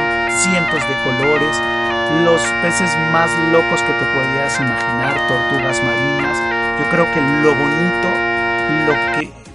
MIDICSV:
0, 0, Header, 1, 2, 480
1, 0, Start_track
1, 0, Key_signature, -2, "major"
1, 0, Tempo, 540541
1, 259, Time_signature, 4, 2, 24, 8
1, 8176, End_track
2, 0, Start_track
2, 0, Title_t, "Bagpipes"
2, 0, Program_c, 0, 109
2, 0, Note_on_c, 0, 46, 89
2, 0, Note_on_c, 0, 58, 89
2, 0, Note_on_c, 0, 65, 89
2, 0, Note_on_c, 0, 70, 84
2, 246, Note_off_c, 0, 70, 0
2, 246, Note_on_c, 0, 77, 107
2, 607, Note_off_c, 0, 77, 0
2, 607, Note_on_c, 0, 75, 90
2, 688, Note_off_c, 0, 75, 0
2, 688, Note_on_c, 0, 77, 96
2, 723, Note_off_c, 0, 77, 0
2, 723, Note_on_c, 0, 74, 96
2, 1094, Note_off_c, 0, 74, 0
2, 1094, Note_on_c, 0, 77, 100
2, 1208, Note_off_c, 0, 77, 0
2, 1208, Note_on_c, 0, 75, 94
2, 1691, Note_off_c, 0, 75, 0
2, 1691, Note_on_c, 0, 74, 90
2, 2171, Note_off_c, 0, 74, 0
2, 2171, Note_on_c, 0, 70, 93
2, 4038, Note_off_c, 0, 70, 0
2, 4038, Note_on_c, 0, 72, 61
2, 4104, Note_off_c, 0, 72, 0
2, 4104, Note_on_c, 0, 70, 86
2, 4477, Note_off_c, 0, 70, 0
2, 4477, Note_on_c, 0, 79, 71
2, 4516, Note_off_c, 0, 79, 0
2, 4516, Note_on_c, 0, 77, 71
2, 4585, Note_off_c, 0, 77, 0
2, 4585, Note_on_c, 0, 75, 90
2, 4969, Note_off_c, 0, 75, 0
2, 4969, Note_on_c, 0, 77, 67
2, 4999, Note_off_c, 0, 77, 0
2, 4999, Note_on_c, 0, 75, 67
2, 5060, Note_off_c, 0, 75, 0
2, 5060, Note_on_c, 0, 74, 101
2, 5503, Note_off_c, 0, 74, 0
2, 5503, Note_on_c, 0, 77, 75
2, 5542, Note_off_c, 0, 77, 0
2, 5542, Note_on_c, 0, 72, 75
2, 5783, Note_off_c, 0, 72, 0
2, 5783, Note_on_c, 0, 70, 82
2, 7905, Note_off_c, 0, 70, 0
2, 7905, Note_on_c, 0, 72, 98
2, 7944, Note_off_c, 0, 72, 0
2, 7944, Note_on_c, 0, 70, 98
2, 8059, Note_off_c, 0, 70, 0
2, 8059, Note_on_c, 0, 72, 66
2, 8103, Note_off_c, 0, 72, 0
2, 8103, Note_on_c, 0, 70, 97
2, 8176, Note_off_c, 0, 46, 0
2, 8176, Note_off_c, 0, 58, 0
2, 8176, Note_off_c, 0, 65, 0
2, 8176, Note_off_c, 0, 70, 0
2, 8176, End_track
0, 0, End_of_file